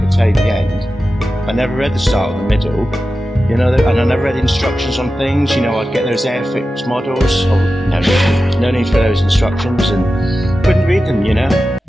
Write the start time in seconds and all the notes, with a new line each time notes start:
Already playing: F#1 A#2 F#3 D#4 F4 A#4 F5
0.13 A#4, floor tom
0.35 G#1 G#2 G#3 B3 D#4 G#4 B4 D#5, kick, floor tom
0.58 B3
0.78 D#4
0.99 G#1 G#4, floor tom
1.20 G#3 B3 D#4 B4, cross-stick
1.43 G#4
1.64 D#4
1.85 G#4, floor tom
2.06 G#2 G#3 B3 D#4 G#4 B4, kick, floor tom
2.29 B3
2.50 G#1 D#4, kick
2.71 G#4
2.91 G#3 B3 D#4 B4, cross-stick
3.15 G#4
3.35 B1 D#4, floor tom
3.57 G#4, floor tom
3.78 C#2 G#2 C#3 G#3 C#4 F4 G#4 A#4 B4, kick, floor tom
3.86 C#5
4.01 C#4
4.22 F4
4.42 C#2 G#4, floor tom
4.63 G#3 C#4 F4 G#4 B4, cross-stick
4.85 G#4
5.07 F4
5.28 G#4, floor tom
5.49 C#3 G#3 C#4 D#4 G#4 C#5
5.55 F4
5.72 C#4
5.93 F4 B4
6.14 G#4
6.34 G#3 C#4 F4 C#5
6.57 G#4
6.78 F4
6.99 G#4
7.16 B4
7.21 F#1 C#3 F#3 A#3 C#4 F#4 A#4 C#5, kick, floor tom, crash
7.64 C#4
7.85 G#1
8.06 F#1 A#3 C#4 F#4 G#4 C#5, snare
8.50 A#4
8.72 B4
8.92 F#1 A#3 C#4 F#4 C#5, kick, floor tom
9.35 F#4, kick
9.78 G#1 A#3 C#4 F#4 A#4 C#5, snare
10.00 floor tom
10.21 A#1 F#4
10.43 floor tom
10.63 B1 B2 F#3 B3 D#4 F#4 D5 D#5, kick, floor tom
10.71 D#5
11.07 B3
11.27 C#2, floor tom
11.49 B1 B3 D#4 F#4 C#5 D#5, snare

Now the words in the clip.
could tell you the end. I never read the start or the middle. You know, and I never read instructions on things. You know, I'd get those Airfix models. I would no need for, no need for those instructions, and wouldn't read them. You know,